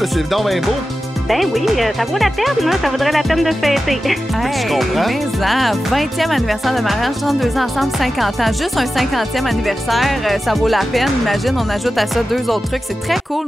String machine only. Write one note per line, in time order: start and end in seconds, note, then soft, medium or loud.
0.00 7.38 C5 medium
0.00 7.38 E5 medium
0.00 3.21 G5 medium
0.00 7.38 E6 loud
3.25 7.38 A5 medium
7.42 11.56 A4 medium
7.42 11.56 D5 medium
7.42 11.56 F#5 medium
7.42 11.56 D6 loud
11.60 13.20 A4 medium
11.60 13.20 C5 medium
11.60 13.20 E5 medium
11.60 13.20 C6 medium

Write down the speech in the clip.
là, c'est donc bien beau. Ben oui, euh, ça vaut la peine, là. Ça vaudrait la peine de fêter. Ben, je Hey, comprends. Mais hein, 20e anniversaire de mariage, 32 ans ensemble, 50 ans. Juste un 50e anniversaire, euh, ça vaut la peine. Imagine, on ajoute à ça deux autres trucs. C'est très cool,